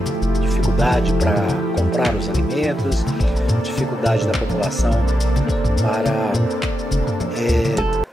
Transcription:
Already playing: tine electric piano F3 E4 G4 A4, analog synth pad F3 A3 E4 G4
0.06 high conga, shaker
0.22 analog synth bass F1, shaker
0.35 shaker
0.51 shaker
0.63 mid tom, shaker
0.79 high conga, shaker
0.87 tine electric piano F3 E4, kick
0.92 tine electric piano G4 A4, shaker
1.07 analog synth bass F1, shaker
1.20 analog synth bass F2, shaker
1.36 mid tom, shaker
1.48 high conga, shaker
1.75 analog synth bass F2, tine electric piano F3 E4 G4 A4, shaker
1.93 shaker
2.06 kick, clap, mid tom, shaker
2.22 shaker
2.34 analog synth bass C2, high conga, shaker
2.50 shaker
2.63 low conga, shaker
2.79 mid tom, shaker
2.91 analog synth bass A1, shaker
3.07 high conga, shaker
3.16 analog synth bass A#1, analog synth pad C3 A#3 D4 A4, tine electric piano A#3 A4, kick
3.20 tine electric piano C5 D5, shaker
3.36 shaker
3.48 analog synth bass A#2, mid tom, shaker
3.65 shaker
3.77 high conga, shaker
4.02 analog synth bass A#2, tine electric piano A#3 A4
4.06 tine electric piano C5 D5, shaker
4.21 mid tom, shaker
4.34 kick, clap, shaker
4.50 low conga, shaker
4.63 high conga, shaker
4.78 analog synth bass A#1, shaker
4.91 mid tom, shaker
5.08 shaker
5.21 shaker
5.36 high conga, shaker
5.45 tine electric piano A#3 A4, kick
5.49 tine electric piano C5 D5, shaker
5.64 analog synth bass A#1, mid tom, shaker
5.77 analog synth bass A#2, shaker
5.93 shaker
6.06 high conga, shaker
6.32 analog synth bass A#2, tine electric piano A#3 A4 C5 D5, mid tom, shaker
6.50 shaker
6.63 kick, clap, shaker
6.79 shaker
6.91 analog synth bass F1, high conga, shaker
7.07 mid tom, shaker
7.20 low conga, shaker
7.36 shaker
7.49 analog synth bass D2, shaker
7.65 high conga, shaker
7.74 analog synth bass F1, tine electric piano F3 E4, analog synth pad F3 A3 E4 G4, kick, closed hi-hat
7.78 tine electric piano G4 A4, nylon-string guitar A4, shaker
7.93 closed hi-hat, shaker

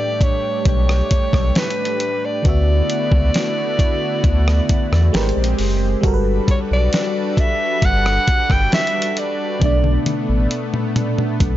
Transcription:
Already playing: fm electric piano A2 G3 D4 B4, analog synth pad A3 D4 G4, alto saxophone D5
0.21 alto saxophone C#5, kick, closed hi-hat
0.65 sub bass B1, alto saxophone C#5, kick, closed hi-hat
0.89 cross-stick
1.11 kick, closed hi-hat
1.33 sub bass B1, kick, cross-stick
1.55 alto saxophone B4, snare, closed hi-hat
1.70 closed hi-hat
1.85 closed hi-hat
2.00 closed hi-hat
2.25 alto saxophone D5
2.42 sub bass D2, fm electric piano D3 B3, analog synth pad D3 A3 B3 E4 F#4, kick, closed hi-hat
2.47 fm electric piano F#4 E5
2.90 closed hi-hat
3.12 sub bass C#2, kick
3.34 snare, closed hi-hat
3.79 kick, closed hi-hat
4.24 sub bass D2, kick, closed hi-hat
4.48 cross-stick
4.69 kick, closed hi-hat
4.92 sub bass E2, cross-stick
5.13 sub bass G#1, fm electric piano G#3 G4 A#4 B4, analog synth pad G#3 C4 G4, snare, closed hi-hat
5.23 fm electric piano C5
5.29 closed hi-hat
5.37 sub bass A#1
5.44 closed hi-hat
5.59 sub bass F#1, open hi-hat
6.01 sub bass G1, fm electric piano G3 F#4, analog synth pad G3 D4 F#4 A4 B4, kick, closed hi-hat
6.05 fm electric piano A4 A#4
6.14 fm electric piano B4
6.48 alto saxophone C#5, kick, closed hi-hat
6.71 sub bass B1, alto saxophone D5
6.93 snare, closed hi-hat
7.37 alto saxophone E5, kick, closed hi-hat
7.82 sub bass G1, alto saxophone F#5, kick, closed hi-hat
8.06 cross-stick
8.28 kick, closed hi-hat
8.50 sub bass G1, alto saxophone G5, kick, cross-stick
8.72 alto saxophone E5, snare, closed hi-hat
8.87 closed hi-hat
9.02 closed hi-hat
9.17 alto saxophone D5, closed hi-hat
9.59 sub bass B1, fm electric piano B2 A3, analog synth pad A3 B3, kick, closed hi-hat, high tom
9.63 fm electric piano D4 D5
9.84 high tom
10.06 closed hi-hat, high tom
10.29 sub bass A1
10.51 closed hi-hat
10.74 mid tom
10.96 closed hi-hat, mid tom
11.18 mid tom
11.40 sub bass B1, kick, closed hi-hat

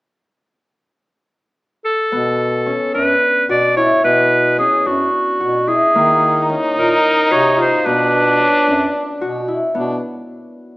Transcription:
1.85 clarinet A4
2.12 bass clarinet B2, harp B3
2.66 harp C#4
2.94 bass clarinet F#2, harp D4, clarinet B4
3.49 bass clarinet B2, harp F#4, clarinet D5
3.76 harp E4, clarinet C#5
4.04 bass clarinet B2, harp B3, clarinet B4
4.58 harp C#4, clarinet G#4
4.86 bass clarinet F#2, harp D4, clarinet F#4
5.40 bass clarinet B2, harp F#4
5.68 harp E4, clarinet G#4
5.94 bass clarinet D#3, harp A#3, french horn D#4
6.49 harp C#4
6.76 bass clarinet A#2, harp D#4, clarinet A#4
7.31 bass clarinet C3, harp F#4, clarinet C#5
7.58 harp F4, clarinet C5
7.85 bass clarinet B2, harp B3, french horn D4, clarinet B4
8.40 harp C#4
8.67 bass clarinet F#2, harp D4
9.21 bass clarinet B2, harp F#4
9.48 harp E4
9.75 bass clarinet B2, harp B3, french horn D4

